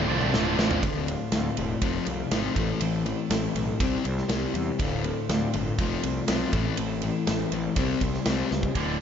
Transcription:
Already playing: D2 A2 D3 F4 C5 D5 A5
0.08 C2 D3 A3 C4 F4
0.21 mid tom
0.33 D1 D2 A2 D3 A3 C4 F4, snare
0.58 A1 D2 A2 D3 A3 C4 F4, snare
0.71 floor tom
0.83 D1 D2 A2 D3 A3 C4 F4, kick, ride
1.07 D2 A2 D3 A3 C4 F4, ride
1.31 D2 A2 D3 A3 C4 F4, snare, ride
1.57 E1 D2 A2 D3 A3 C4 F4, ride
1.81 F1 F2 C3 F3 A3 C4 F4, kick, ride
2.06 C2 F2 C3 F3 A3 C4 F4, ride
2.31 G#1 F2 C3 F3 A3 C4 F4, snare, ride
2.56 A1 A2 E3 A3 C4 E4 A4, kick, ride
2.81 A1 A2 E3 A3 C4 E4 A4, ride
3.05 A2 E3 A3 C4 E4 A4, ride
3.30 A1 A2 E3 A3 C4 E4 A4, snare, ride
3.55 B1 A2 E3 A3 C4 E4 A4, ride
3.80 C2 C3 G3 C4 E4 G4 C5, kick, ride
4.05 C2 C3 G3 C4 E4 G4 C5, ride
4.18 snare
4.29 C2 C3 G3 C4 E4 G4, snare, ride
4.33 C5
4.54 E2 C3 G3, ride
4.79 D1 D2 A2 D3 A3 C4, kick, ride
4.83 F4
5.04 D2 A2 D3 A3 C4 F4, ride
5.29 D2 A2 D3 A3 C4 F4, snare, ride
5.54 G1 D2 A2 D3 A3 C4 F4, ride
5.78 F1 F2 C3 F3 A3 C4 F4, kick, ride
6.03 C2 F2 C3 F3 A3 C4 F4, ride
6.28 B1 F2 C3 F3 A3 C4 F4, snare, ride
6.53 A1 A2 E3 A3 C4 E4 A4, kick, ride
6.77 A1 A2 E3 A3 C4 E4 A4, ride
7.02 A2 E3 A3 C4 E4 A4, ride
7.27 A1 A2 E3 A3 C4 E4 A4, snare, ride
7.52 A1 A2 E3 A3 C4 E4 A4, ride
7.76 C2 C3 G3 C4 E4 G4 C5, kick, ride
8.01 C2 C3 G3 C4 E4 G4 C5, kick, ride
8.14 snare
8.25 C2 C3 G3 C4 E4 G4 C5, snare, ride
8.51 C#2 C3 G3, snare
8.63 kick
8.75 D1 D2 A2 D3, kick, ride

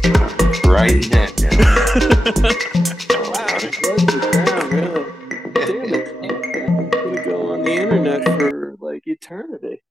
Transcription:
0.03 D#4 G4 A#4 C5, low conga, high woodblock, shekere
0.15 kick, cross-stick, shekere
0.28 shekere
0.39 G1, cross-stick, open hi-hat, low conga
0.53 claves, shekere
0.64 C2, kick, shekere
0.78 low conga, shekere
0.89 C2, open hi-hat, high woodblock
1.02 shekere
1.12 kick, cross-stick, shekere
1.27 shekere
1.38 G1, open hi-hat
1.51 G1, claves, shekere
1.62 kick, shekere
1.76 cross-stick, high woodblock, shekere
1.87 open hi-hat
2.00 D#4 G4 A#4 C5, shekere
2.11 kick, cross-stick, shekere
2.25 shekere
2.36 G1, open hi-hat
2.50 cross-stick, claves, shekere
2.60 high woodblock, shekere
2.74 low conga, shekere
2.85 open hi-hat
3.00 shekere
3.10 cross-stick, shekere
3.24 shekere
3.35 open hi-hat
3.48 claves, high woodblock, shekere
3.59 shekere
3.72 claves, shekere
3.84 cross-stick, open hi-hat
3.98 low conga, shekere
4.08 cross-stick, shekere
4.22 D#4 G4 A#4 C5, shekere
4.33 open hi-hat, low conga, high woodblock
4.46 cross-stick, claves, shekere
4.57 C2 C4
4.72 A#4, low conga, high woodblock
4.82 C2
4.94 D#5, cross-stick
5.31 G1, high woodblock
5.45 G1
5.56 cross-stick
5.94 D#4 G4 A#4 C5, high woodblock
6.29 G1, cross-stick
6.44 claves
6.54 C2, high woodblock
6.68 low conga
6.79 C2
6.93 cross-stick
7.17 high woodblock
7.28 G1
7.42 G1
7.66 cross-stick, claves
7.77 high woodblock
7.91 D#4 G4 A#4 C5, low conga
8.26 G1, cross-stick, low conga
8.40 claves, high woodblock

